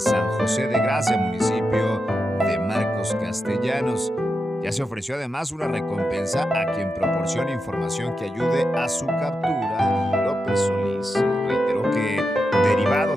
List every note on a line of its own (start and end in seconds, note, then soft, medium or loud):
0.06 0.39 A2 medium
0.06 0.39 A3 soft
0.06 1.37 E4 soft
0.06 0.39 C5 medium
0.40 0.73 A3 medium
0.40 0.73 D5 medium
0.74 1.07 A2 medium
0.74 1.04 E5 medium
1.07 1.40 A3 medium
1.07 1.27 F#5 medium
1.40 1.73 A2 medium
1.40 2.04 B3 soft
1.40 2.04 D#4 soft
1.40 1.74 A4 medium
1.73 2.06 A3 soft
1.73 2.07 C5 medium
2.08 2.41 G2 medium
2.08 2.72 B3 soft
2.08 2.72 E4 soft
2.08 2.42 D5 medium
2.40 2.74 G3 medium
2.40 2.71 E5 medium
2.75 3.09 A2 medium
2.75 3.09 A3 soft
2.75 3.41 E4 soft
2.75 3.10 D5 medium
3.10 3.44 A3 soft
3.10 3.31 C5 medium
3.45 3.80 B2 medium
3.45 4.13 A3 soft
3.45 3.80 B3 soft
3.45 3.81 B4 medium
3.81 4.16 B3 soft
3.81 4.14 A4 medium
4.17 4.68 E3 soft
4.17 4.76 G3 soft
4.17 4.75 B3 soft
4.17 4.61 G4 medium
5.61 5.97 E3 soft
5.61 7.00 B3 soft
5.61 5.97 E4 soft
5.61 5.94 G4 medium
5.98 6.33 E4 soft
5.98 6.16 B4 medium
6.17 6.34 D5 medium
6.33 6.68 E3 soft
6.33 6.51 C5 medium
6.51 6.69 E5 medium
6.68 7.02 E4 soft
6.68 7.03 D5 medium
7.03 7.37 E3 medium
7.03 8.37 C4 soft
7.03 7.37 E4 soft
7.03 7.34 E5 medium
7.38 7.71 E4 soft
7.38 7.59 C5 medium
7.72 8.06 E3 soft
7.72 8.41 G4 medium
8.06 8.39 E4 soft
8.40 8.74 E3 medium
8.40 9.76 B3 soft
8.40 8.73 E4 soft
8.40 8.58 B4 medium
8.58 8.75 C5 medium
8.74 9.08 E4 soft
8.74 8.95 D5 medium
9.08 9.43 E3 soft
9.08 9.41 E5 medium
9.43 9.78 E4 medium
9.43 9.62 F#5 medium
9.62 9.80 A5 medium
9.79 10.13 G2 medium
9.79 11.12 B3 soft
9.79 11.12 E4 soft
9.79 10.14 G5 medium
10.13 10.47 G3 medium
10.13 10.48 E5 medium
10.48 10.81 G2 medium
10.48 11.16 B4 medium
10.83 11.15 G3 medium
11.15 11.49 C3 medium
11.15 11.80 A3 soft
11.15 11.80 E4 soft
11.15 11.46 G4 medium
11.50 11.83 C4 medium
11.50 11.70 B4 medium
11.84 12.18 D3 medium
11.84 12.49 A3 soft
11.84 12.17 D4 soft
11.84 12.05 C5 medium
12.18 12.51 D4 medium
12.18 12.35 D5 loud
12.36 12.53 C5 medium
12.52 12.86 G2 medium
12.52 13.15 B3 medium
12.52 13.15 D4 medium
12.52 12.70 B4 loud
12.70 12.87 C5 medium
12.86 13.15 G3 medium
12.86 13.15 D5 medium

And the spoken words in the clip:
San José de Gracia, municipio de Marcos Castellanos. Ya se ofreció además una recompensa a quien proporcione información que ayude a su captura y López Solís reiteró que, derivado